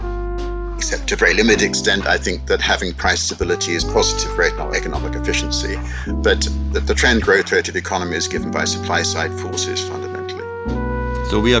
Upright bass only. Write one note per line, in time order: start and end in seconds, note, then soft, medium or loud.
0.00 1.48 G1 medium
1.52 3.00 C2 medium
3.03 3.39 E2 soft
3.41 3.76 G2 medium
3.80 4.90 G1 medium
4.94 6.04 B1 medium
6.07 7.18 C#2 medium
7.22 8.33 F2 medium
8.36 10.63 F#2 medium
10.66 11.60 B1 medium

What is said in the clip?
except to a very limited extent. I think that having price stability is positive for economic efficiency, but that the trend growth rate of the economy is given by supply side forces fundamentally. So we are